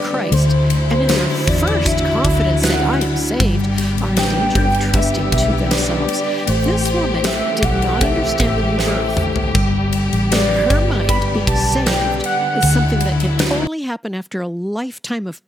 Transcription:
Already playing: string section D3 G3 B3 G4, tine electric piano G3 D4 G4 B4, soft synth lead D5
0.32 fingered electric bass D2, tine electric piano D3, string section F#3 A3 E4, soft synth lead C5, ride
0.70 ride
1.08 tine electric piano D4 E4 F#4, snare, ride
1.48 fingered electric bass E2, soft synth lead D5, kick, ride
1.67 ride
1.85 tine electric piano D4 E4 F#4, soft synth lead E5, kick, ride
2.25 fingered electric bass D2, kick, ride
2.62 tine electric piano D4 E4 F#4, soft synth lead F#5, snare, ride
3.01 ride
3.39 fingered electric bass G1, string section G3 B3 G4, tine electric piano G3, kick, ride
3.78 ride
3.97 fingered electric bass A1, ride
4.17 tine electric piano D4 G4 B4, soft synth lead G5, snare, ride
4.55 fingered electric bass G1, kick, ride
4.74 ride
4.93 tine electric piano D4 G4 B4, soft synth lead E5, kick, ride
5.32 fingered electric bass B1, kick, ride
5.70 tine electric piano D4 G4 B4, soft synth lead D5, snare, ride
6.09 ride
6.47 fingered electric bass A1, string section E3 A3 C4, tine electric piano A3, soft synth lead C5, ride
6.85 ride
7.24 tine electric piano G4 A4 C5, soft synth lead E5, snare, ride
7.63 fingered electric bass B1, soft synth lead F#5, kick, ride
7.82 ride
8.01 tine electric piano G4 A4 C5, soft synth lead E5, kick, ride
8.40 fingered electric bass A1, kick, ride
8.78 tine electric piano G4 A4 C5, soft synth lead E5, snare
9.17 mid tom
9.36 floor tom
9.55 fingered electric bass G1, string section D3 G3 B3, tine electric piano G3, kick, splash
9.93 ride
10.13 fingered electric bass A1, ride
10.31 tine electric piano G4 B4 D5, soft synth lead D5, snare, ride
10.70 fingered electric bass G1, kick, ride
11.08 tine electric piano G4 B4 D5, soft synth lead B5, kick, ride
11.47 fingered electric bass B1, soft synth lead A5, kick, ride
11.86 tine electric piano G4 B4 D5, soft synth lead G5, snare, ride
12.24 soft synth lead F#5, ride
12.62 fingered electric bass D2, tine electric piano D3, string section F#3 A3 E4, ride
13.01 ride
13.20 ride
13.39 tine electric piano D4 E4 F#4, snare, ride

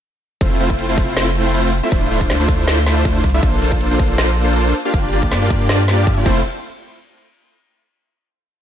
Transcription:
0.41 sub bass F1, supersaw synth A3 C4 E4 F4 C5, kick, closed hi-hat
0.60 supersaw synth A3 C4 E4 F4 C5, closed hi-hat
0.70 kick
0.79 closed hi-hat
0.89 supersaw synth A3 C4 E4 F4 C5, closed hi-hat
0.93 closed hi-hat
0.98 kick, open hi-hat
1.16 supersaw synth A3 C4 E4 F4 C5, snare, closed hi-hat
1.35 closed hi-hat
1.54 supersaw synth A3 C4 E4 F4 C5, closed hi-hat
1.73 closed hi-hat
1.78 closed hi-hat
1.83 supersaw synth A3 C4 E4 F4 E5
1.92 sub bass D1, supersaw synth A3 D4 E4 F4 C5, kick, closed hi-hat
2.11 supersaw synth A3 D4 E4 F4 C5, closed hi-hat
2.21 kick
2.30 sub bass D2, snare, closed hi-hat
2.40 supersaw synth A3 D4 E4 F4 C5, closed hi-hat
2.44 closed hi-hat
2.49 kick, open hi-hat
2.67 supersaw synth A3 D4 E4 F4 C5, snare, closed hi-hat
2.87 snare, closed hi-hat
3.05 supersaw synth A3 D4 E4 F4 C5, kick, closed hi-hat
3.24 sub bass C2, kick, closed hi-hat
3.29 closed hi-hat
3.34 supersaw synth A3 D4 E4 F4 E5
3.43 sub bass A#1, supersaw synth A#3 D4 A4, kick, closed hi-hat
3.62 supersaw synth A#3 D4 F4 A4 C5, closed hi-hat
3.72 kick
3.81 closed hi-hat
3.91 supersaw synth A#3 D4 F4 A4 C5, closed hi-hat
3.95 closed hi-hat
3.99 kick, open hi-hat
4.18 supersaw synth A#3 D4 F4 A4 C5, snare, closed hi-hat
4.37 closed hi-hat
4.56 supersaw synth A#3 D4 F4 A4 C5, closed hi-hat
4.75 closed hi-hat
4.80 closed hi-hat
4.85 supersaw synth A#3 D4 F4 G4 F5
4.94 sub bass G1, supersaw synth A#3 D4, kick, closed hi-hat
5.13 supersaw synth A#3 D4 F4 G4 D5, closed hi-hat
5.23 kick
5.31 sub bass G2, snare, closed hi-hat
5.42 supersaw synth A#3 D4 F4 G4 D5, closed hi-hat
5.46 closed hi-hat
5.50 kick, open hi-hat
5.69 supersaw synth A#3 D4 F4 G4 D5, snare, closed hi-hat
5.88 snare, closed hi-hat
6.07 supersaw synth A#3 D4 F4 G4 E5, kick, closed hi-hat
6.17 supersaw synth A#3 D4 F4 G4 D5
6.26 sub bass F1, supersaw synth A3 C4 E4 F4 C5, kick, crash

